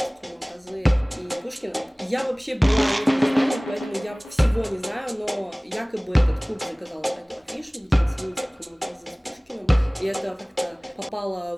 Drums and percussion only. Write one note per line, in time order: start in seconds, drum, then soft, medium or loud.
0.23 closed hi-hat medium
0.42 closed hi-hat medium
0.42 cabasa medium
0.67 closed hi-hat soft
0.67 cabasa medium
0.85 kick loud
0.85 cross-stick loud
0.85 closed hi-hat loud
1.11 closed hi-hat medium
1.11 cabasa medium
1.30 closed hi-hat medium
1.30 cabasa medium
1.56 cabasa medium
1.74 closed hi-hat medium
1.74 cabasa medium
1.99 closed hi-hat medium
2.18 closed hi-hat medium
2.18 cabasa soft
2.62 kick loud
2.62 snare medium
2.62 long guiro medium
2.78 snare medium
2.89 cabasa medium
3.06 snare medium
3.06 cabasa medium
3.22 snare loud
3.36 snare medium
3.50 closed hi-hat loud
3.50 cabasa medium
3.76 closed hi-hat medium
3.94 closed hi-hat medium
3.94 cabasa medium
4.20 cabasa medium
4.39 kick loud
4.39 cross-stick loud
4.39 closed hi-hat loud
4.64 closed hi-hat medium
4.64 cabasa medium
4.83 closed hi-hat medium
4.83 cabasa medium
5.07 closed hi-hat soft
5.07 cabasa medium
5.28 closed hi-hat medium
5.28 cabasa medium
5.52 closed hi-hat medium
5.71 closed hi-hat medium
5.71 cabasa soft
5.96 closed hi-hat soft
6.15 kick loud
6.15 cross-stick loud
6.15 closed hi-hat medium
6.41 closed hi-hat medium
6.41 cabasa medium
6.59 closed hi-hat medium
6.59 cabasa medium
6.85 closed hi-hat soft
7.04 closed hi-hat medium
7.04 cabasa medium
7.30 closed hi-hat soft
7.48 closed hi-hat medium
7.48 cabasa soft
7.74 cabasa medium
7.92 kick loud
7.92 cross-stick loud
7.92 closed hi-hat loud
8.18 closed hi-hat medium
8.18 cabasa medium
8.37 closed hi-hat medium
8.37 cabasa medium
8.62 cabasa medium
8.81 closed hi-hat medium
8.81 cabasa medium
9.06 closed hi-hat medium
9.25 closed hi-hat medium
9.25 cabasa soft
9.50 closed hi-hat soft
9.69 kick loud
9.69 cross-stick loud
9.69 closed hi-hat medium
9.95 closed hi-hat medium
9.95 cabasa medium
10.14 closed hi-hat medium
10.14 cabasa medium
10.39 closed hi-hat soft
10.57 closed hi-hat medium
10.57 cabasa medium
10.84 closed hi-hat soft
11.02 closed hi-hat medium
11.02 cabasa soft